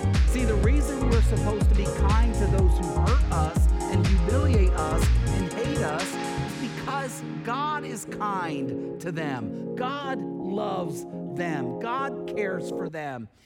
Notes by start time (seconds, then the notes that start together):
Already playing: D#4 C#5 G5
0.03 G2, closed hi-hat, shaker
0.14 C#2, kick, clap, closed hi-hat
0.27 F3 A#3 C#4 G#4, closed hi-hat
0.39 A#1 C#4 A#4 G#5, open hi-hat, shaker
0.52 A#1, shaker
0.63 A#1 F3 A#3 C#4 G#4, kick, closed hi-hat
0.76 closed hi-hat
0.87 open hi-hat, shaker
1.01 G#1 F3 A#3 C#4 G#4, closed hi-hat, shaker
1.12 A#2, kick, clap, closed hi-hat
1.25 closed hi-hat
1.36 G#1 F3 A#3 C#4 G#4, open hi-hat, high conga, shaker
1.50 closed hi-hat, shaker
1.61 F3 A#3 C#4 G#4, kick, closed hi-hat
1.74 clap, closed hi-hat, high conga
1.85 F3 A#3 C#4 G#4, open hi-hat, high conga, shaker
1.97 C#2, closed hi-hat, shaker
2.10 G#1, kick, clap, closed hi-hat
2.22 F3 A#3 C#4 G#4, closed hi-hat
2.34 A#1, open hi-hat, shaker
2.47 A#1, high conga, shaker
2.58 F2 F3 C4 D#4 G#4 F5, kick, closed hi-hat
2.71 closed hi-hat
2.83 open hi-hat, shaker
2.96 D#2 F3 C4 D#4 G#4, closed hi-hat, shaker
3.07 F1, kick, clap, closed hi-hat
3.21 closed hi-hat
3.31 D#2 F3 C4 D#4 G#4, open hi-hat, shaker
3.45 closed hi-hat, shaker
3.56 F3 C4 D#4 G#4, kick, closed hi-hat, shaker
3.69 closed hi-hat
3.80 F3 C4 D#4 G#4, open hi-hat, shaker
3.93 G#2, closed hi-hat, shaker
4.05 D#2, kick, clap, closed hi-hat
4.17 F3 C4 D#4 G#4, closed hi-hat
4.29 F2, open hi-hat, shaker
4.42 F2, shaker
4.53 A#1 F3 A#3 C#4 G#4 A#4 G#5, kick, closed hi-hat, shaker
4.67 closed hi-hat
4.78 open hi-hat, low conga, shaker
4.90 G#1 F3 A#3 C#4 G#4, closed hi-hat, shaker
5.02 A#2, kick, clap, closed hi-hat
5.15 closed hi-hat, low conga
5.26 G#1 F3 A#3 C#4 G#4, open hi-hat, high conga, shaker
5.39 closed hi-hat, shaker
5.50 F3 A#3 C#4 G#4, closed hi-hat, shaker
5.64 clap, closed hi-hat, high conga
5.75 F3 A#3 C#4 G#4, open hi-hat, high conga, shaker
5.88 closed hi-hat, shaker
6.00 clap, closed hi-hat, shaker
6.12 F3 A#3 C#4 G#4, closed hi-hat
6.24 open hi-hat, shaker
6.37 high conga, shaker
6.48 D#3 A#3 C#4 D#4 C#5 G5, crash
6.86 D#3 A#3 C#4 G4
7.22 D#3 A#3 C#4 G4
7.46 D#3 A#3 C#4 G4
7.70 D#3 A#3 C#4 G4
8.07 F3 A#3 C#4 G#4
8.19 C#4 A#4 G#5
8.44 F3 A#3 C#4 G#4
8.81 F3 A#3 C#4 G#4
9.17 F3 A#3 C#4 G#4
9.41 F3 A#3 C#4 G#4
9.66 F3 A#3 C#4 G#4
10.03 F3 A#3 C#4 G#4
10.39 F3 C4 D#4 F4 G#4 D#5
10.76 F3 C4 D#4 G#4
11.12 F3 C4 D#4 G#4
11.37 F3 C4 D#4 G#4
11.61 F3 C4 D#4 G#4
11.98 F3 C4 D#4 G#4
12.34 F3 A#3 C#4 G#4 A#4
12.71 F3 A#3 C#4 G#4